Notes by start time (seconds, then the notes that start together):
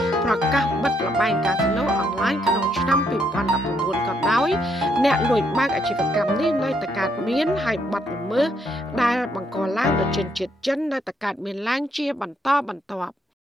0.00 A#4
0.12 F3 A#3 F4 G#4
0.28 A#4
0.41 D#2 G5
0.56 G#5
0.71 D#3 A#3 G4
0.85 G5
0.99 A#2
1.15 F5
1.30 D#3 A#3 G4
1.45 G5
1.59 C2 E5
1.88 G3 A#3 G4 G5
2.03 C6
2.17 G2 C6
2.46 G3 A#3 G4 A#5
2.62 C6
2.76 F2 C6
2.91 D6
3.05 D#3 A3 F4
3.20 C6
3.34 C2
3.48 A#5
3.64 D#3 A3 F4
3.79 C6
3.93 A#2 G#5
4.22 D3 A#3 F4 A#5
4.38 G5
4.51 F2 F5
4.81 D3 A#3 F4 G#5
4.96 G#5
5.10 D#2 G5
5.24 G#5
5.40 D#3 A#3 G4
5.55 A#5
5.69 A#2 G5
5.84 F5
5.99 D#3 A#3 G4 G5
6.14 D#5
6.28 G#2 D5
6.43 D#5
6.58 D#3 C4 G#4
6.72 F5
6.88 A#2
7.03 D5
7.17 G#3 A#3 F4
7.32 F5
7.47 D#2 D#5
7.77 G3 A#3 D#4
8.06 A#2
8.36 G3 A#3 D#4
8.65 D#2
8.95 G3 A#3 D#4
9.25 A#2
9.54 G3 A#3 D#4
9.84 D#2 A#2 G3 A#3 D#4 G4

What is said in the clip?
ប្រកាសបិទលបែងកាស៊ីណូអនឡាញក្នុងឆ្នាំ 2019ក៏ដោយ អ្នកលួចបើកអាជីវកម្មនេះនៅតែកើតមានហើយបាត់ល្មើសដែលបង្កឡើងដោយជនជាតិចិននៅតែកើតមានឡើងជាបន្តបន្ទាប់